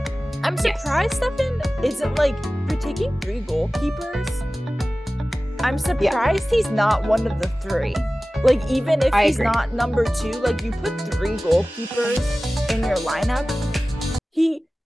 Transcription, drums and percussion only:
0.06 finger snap loud
0.06 kick loud
0.06 closed hi-hat medium
0.33 closed hi-hat medium
0.59 kick loud
0.59 closed hi-hat medium
0.86 closed hi-hat medium
1.12 finger snap loud
1.12 kick loud
1.12 closed hi-hat medium
1.38 closed hi-hat medium
1.65 kick loud
1.65 closed hi-hat medium
1.91 closed hi-hat medium
2.17 finger snap loud
2.17 kick loud
2.17 closed hi-hat medium
2.44 closed hi-hat medium
2.70 kick loud
2.70 closed hi-hat medium
2.96 closed hi-hat medium
3.22 finger snap loud
3.22 kick loud
3.22 closed hi-hat medium
3.49 closed hi-hat medium
3.75 kick loud
3.75 closed hi-hat medium
4.01 closed hi-hat medium
4.27 finger snap loud
4.27 kick loud
4.27 closed hi-hat medium
4.54 closed hi-hat medium
4.80 kick loud
4.80 closed hi-hat medium
5.07 closed hi-hat medium
5.33 finger snap loud
5.33 kick loud
5.33 closed hi-hat medium
5.59 closed hi-hat medium
5.85 kick loud
5.85 closed hi-hat medium
6.12 closed hi-hat medium
6.38 finger snap loud
6.38 kick loud
6.38 closed hi-hat medium
6.65 closed hi-hat medium
6.91 kick loud
6.91 closed hi-hat medium
7.17 closed hi-hat medium
7.43 finger snap loud
7.43 kick loud
7.43 closed hi-hat medium
7.70 closed hi-hat medium
7.96 kick loud
7.96 closed hi-hat medium
8.22 closed hi-hat medium
8.48 finger snap loud
8.48 kick loud
8.48 closed hi-hat medium
8.75 closed hi-hat medium
9.01 kick loud
9.01 closed hi-hat medium
9.28 closed hi-hat medium
9.54 finger snap loud
9.54 kick loud
9.54 closed hi-hat medium
9.80 closed hi-hat medium
10.07 kick loud
10.07 closed hi-hat medium
10.07 shaker medium
10.20 shaker medium
10.33 closed hi-hat medium
10.33 shaker medium
10.46 shaker medium
10.59 finger snap loud
10.59 kick loud
10.59 closed hi-hat medium
10.59 shaker medium
10.72 shaker medium
10.86 closed hi-hat medium
10.86 shaker medium
10.99 shaker medium
11.12 kick loud
11.12 closed hi-hat medium
11.12 shaker medium
11.25 shaker medium
11.39 closed hi-hat medium
11.39 shaker medium
11.51 shaker medium
12.17 kick loud
12.17 closed hi-hat medium
12.17 crash loud
12.17 shaker medium
12.30 shaker medium
12.43 open hi-hat medium
12.43 shaker medium
12.57 shaker medium
12.70 kick loud
12.70 clap loud
12.70 closed hi-hat medium
12.70 tambourine medium
12.70 shaker medium
12.83 shaker medium
12.96 open hi-hat medium
12.96 shaker medium
13.09 shaker medium
13.23 kick loud
13.23 closed hi-hat medium
13.23 shaker medium
13.36 shaker medium
13.49 open hi-hat medium
13.49 shaker medium
13.62 shaker medium
13.75 kick loud
13.75 clap loud
13.75 closed hi-hat medium
13.75 tambourine medium
13.75 shaker medium
13.89 shaker medium
14.01 open hi-hat medium
14.01 shaker medium
14.14 shaker medium

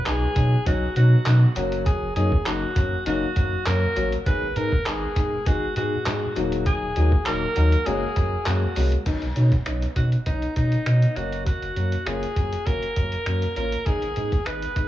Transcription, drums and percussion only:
0.06 clap loud
0.06 closed hi-hat loud
0.36 kick medium
0.36 closed hi-hat medium
0.66 kick loud
0.66 closed hi-hat medium
0.96 closed hi-hat medium
1.26 clap loud
1.26 closed hi-hat loud
1.56 closed hi-hat medium
1.72 closed hi-hat medium
1.86 kick loud
1.86 closed hi-hat medium
2.16 closed hi-hat medium
2.32 kick loud
2.46 clap loud
2.46 closed hi-hat loud
2.76 kick loud
2.76 closed hi-hat medium
3.06 closed hi-hat medium
3.36 kick medium
3.36 closed hi-hat medium
3.66 clap loud
3.66 closed hi-hat loud
3.96 closed hi-hat medium
4.12 closed hi-hat medium
4.26 kick loud
4.26 closed hi-hat medium
4.56 closed hi-hat medium
4.72 kick loud
4.86 clap loud
4.86 closed hi-hat loud
5.16 kick medium
5.16 closed hi-hat medium
5.46 kick loud
5.46 closed hi-hat medium
5.76 closed hi-hat medium
6.06 clap loud
6.06 closed hi-hat loud
6.36 closed hi-hat medium
6.52 closed hi-hat medium
6.66 kick loud
6.66 closed hi-hat medium
6.96 closed hi-hat medium
7.12 kick loud
7.26 clap loud
7.26 closed hi-hat loud
7.56 closed hi-hat medium
7.72 closed hi-hat medium
7.86 closed hi-hat medium
8.16 kick medium
8.16 closed hi-hat medium
8.46 clap loud
8.46 closed hi-hat loud
8.76 open hi-hat medium
8.92 closed hi-hat medium
9.06 kick loud
9.06 closed hi-hat medium
9.06 crash medium
9.22 closed hi-hat medium
9.36 closed hi-hat medium
9.52 kick medium
9.52 closed hi-hat medium
9.66 finger snap loud
9.66 closed hi-hat medium
9.82 closed hi-hat medium
9.96 kick medium
9.96 closed hi-hat medium
10.12 closed hi-hat medium
10.26 kick medium
10.26 closed hi-hat medium
10.42 closed hi-hat soft
10.56 kick medium
10.56 closed hi-hat medium
10.72 closed hi-hat medium
10.86 finger snap loud
10.86 closed hi-hat loud
11.02 closed hi-hat medium
11.16 closed hi-hat medium
11.32 closed hi-hat medium
11.46 kick loud
11.46 closed hi-hat medium
11.62 closed hi-hat medium
11.76 closed hi-hat medium
11.92 closed hi-hat medium
12.06 finger snap loud
12.06 closed hi-hat loud
12.23 closed hi-hat medium
12.36 kick medium
12.36 closed hi-hat medium
12.53 closed hi-hat medium
12.67 kick medium
12.67 closed hi-hat medium
12.82 closed hi-hat medium
12.96 kick medium
12.96 closed hi-hat medium
13.12 closed hi-hat medium
13.26 finger snap loud
13.26 closed hi-hat loud
13.42 closed hi-hat medium
13.56 closed hi-hat medium
13.72 closed hi-hat medium
13.86 kick loud
13.86 closed hi-hat medium
14.02 closed hi-hat medium
14.16 closed hi-hat medium
14.32 kick medium
14.32 closed hi-hat medium
14.46 finger snap loud
14.46 closed hi-hat medium
14.62 closed hi-hat medium
14.76 kick medium
14.76 closed hi-hat medium

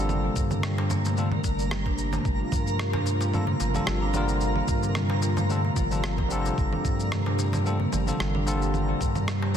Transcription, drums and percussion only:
0.09 low conga medium
0.09 shaker soft
0.36 kick loud
0.36 shaker medium
0.51 darbuka tek soft
0.51 low conga medium
0.51 shaker soft
0.63 cross-stick loud
0.63 shaker soft
0.78 darbuka tek medium
0.90 darbuka ka medium
0.90 low conga medium
0.90 shaker medium
1.05 darbuka tek medium
1.05 shaker soft
1.17 shaker soft
1.32 darbuka ka soft
1.32 low conga medium
1.44 kick medium
1.44 shaker medium
1.59 shaker soft
1.71 cross-stick loud
1.71 low conga medium
1.71 shaker soft
1.86 kick loud
1.86 darbuka tek medium
1.98 shaker medium
2.13 darbuka ka medium
2.13 darbuka tek medium
2.13 low conga medium
2.13 shaker soft
2.25 kick loud
2.25 shaker soft
2.52 kick loud
2.52 low conga medium
2.52 shaker medium
2.67 shaker soft
2.79 cross-stick medium
2.79 shaker soft
2.93 darbuka tek medium
2.93 low conga medium
3.06 darbuka ka medium
3.06 shaker medium
3.21 darbuka tek medium
3.21 shaker soft
3.34 low conga medium
3.34 shaker soft
3.47 darbuka dum medium
3.60 darbuka ka soft
3.60 darbuka tek medium
3.60 shaker medium
3.75 low conga medium
3.75 shaker soft
3.87 cross-stick loud
3.87 shaker soft
4.13 darbuka tek soft
4.13 low conga medium
4.13 shaker medium
4.28 shaker soft
4.41 shaker soft
4.56 low conga medium
4.68 kick loud
4.68 shaker medium
4.83 darbuka tek soft
4.83 shaker soft
4.95 cross-stick medium
4.95 low conga medium
4.95 shaker soft
5.10 darbuka tek medium
5.22 darbuka ka medium
5.22 shaker medium
5.37 darbuka tek medium
5.37 low conga medium
5.37 shaker soft
5.50 shaker soft
5.65 darbuka ka soft
5.76 kick medium
5.76 darbuka ka soft
5.76 low conga medium
5.76 shaker medium
5.91 shaker soft
6.04 cross-stick loud
6.04 shaker soft
6.18 kick loud
6.18 darbuka tek medium
6.18 low conga medium
6.31 shaker medium
6.46 darbuka ka medium
6.46 darbuka tek medium
6.46 shaker soft
6.58 kick loud
6.58 shaker soft
6.73 low conga medium
6.85 kick loud
6.85 shaker medium
7.00 shaker soft
7.12 cross-stick medium
7.12 low conga medium
7.12 shaker soft
7.26 darbuka tek medium
7.39 darbuka ka medium
7.39 shaker medium
7.53 darbuka tek medium
7.53 low conga medium
7.53 shaker soft
7.66 shaker soft
7.80 darbuka dum medium
7.92 darbuka ka soft
7.92 darbuka tek medium
7.92 low conga medium
7.92 shaker medium
8.08 shaker soft
8.20 cross-stick loud
8.20 shaker soft
8.35 low conga medium
8.47 darbuka tek soft
8.47 shaker medium
8.62 shaker soft
8.74 low conga medium
8.74 shaker soft
9.01 kick medium
9.01 shaker medium
9.15 darbuka tek soft
9.15 low conga medium
9.15 shaker soft
9.28 cross-stick loud
9.28 shaker soft
9.42 darbuka tek medium

